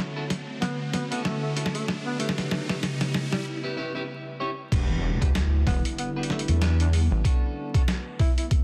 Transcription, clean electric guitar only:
0.00 0.12 C#4 medium
0.00 0.12 E4 medium
0.00 0.12 F#4 medium
0.00 0.12 A4 medium
0.16 0.23 C#4 medium
0.16 0.23 E4 medium
0.16 0.23 F#4 medium
0.16 0.23 A4 medium
1.11 1.53 C#4 medium
1.11 1.53 E4 medium
1.11 1.53 F#4 medium
1.11 1.53 A4 medium
1.56 1.71 C#4 medium
1.56 1.71 E4 medium
1.56 1.71 F#4 medium
1.56 1.71 A4 medium
2.19 2.65 C#4 medium
2.19 2.65 E4 medium
2.19 2.65 G4 medium
2.19 2.65 B4 medium
2.69 2.76 C#4 medium
2.69 2.76 E4 medium
2.69 2.76 G4 medium
2.69 2.76 B4 medium
3.64 3.75 C#4 medium
3.64 3.75 E4 medium
3.64 3.75 G4 medium
3.64 3.75 B4 medium
3.77 3.92 C#4 medium
3.77 3.92 E4 medium
3.77 3.92 G4 medium
3.77 3.92 B4 medium
3.95 4.02 C#4 medium
3.95 4.02 E4 medium
3.95 4.02 G4 medium
3.95 4.02 B4 medium
4.40 4.50 C#4 medium
4.40 4.50 E4 medium
4.40 4.50 G4 medium
4.40 4.50 C#5 medium
4.72 5.18 D4 medium
4.72 5.18 F#4 medium
4.72 5.18 G4 medium
4.72 5.17 B4 medium
5.21 5.29 D4 medium
5.21 5.29 F#4 medium
5.21 5.29 G4 medium
5.21 5.29 B4 medium
6.16 6.58 D4 medium
6.16 6.59 F#4 medium
6.16 6.59 G4 medium
6.16 6.59 B4 medium
6.61 6.76 D4 medium
6.61 6.76 F#4 medium
6.61 6.76 G4 medium
6.61 6.76 B4 medium
7.24 7.70 C#4 medium
7.24 7.70 D4 medium
7.24 7.70 F#4 medium
7.24 7.70 A4 medium
7.74 7.81 C#4 medium
7.74 7.81 D4 medium
7.74 7.81 F#4 medium
7.74 7.81 A4 loud

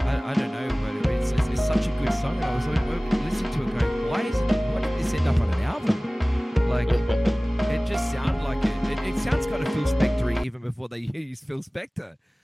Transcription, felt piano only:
0.00 0.66 F5 medium
1.05 1.59 C5 medium
1.58 2.10 D#5 medium
2.07 2.43 F5 loud
2.42 3.41 F#5 loud
3.82 4.30 A#4 loud
4.34 4.50 C5 medium
4.49 4.81 D#5 loud
4.84 5.49 C5 medium
6.56 7.05 A#4 medium
7.09 7.56 C#5 loud
7.59 7.95 D#5 loud
7.94 8.93 F5 loud
9.32 9.87 A#4 medium
9.85 10.01 C#5 medium
10.00 10.44 D#5 medium

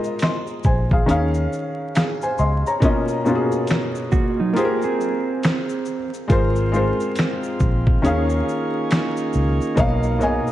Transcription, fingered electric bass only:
0.66 1.02 A#1 medium
1.10 1.46 D#2 loud
2.40 2.63 C#2 medium
6.31 6.90 G#1 loud
7.61 7.97 A#1 medium
8.04 8.41 D#2 loud
9.35 9.58 C#2 medium
9.78 10.38 B1 loud

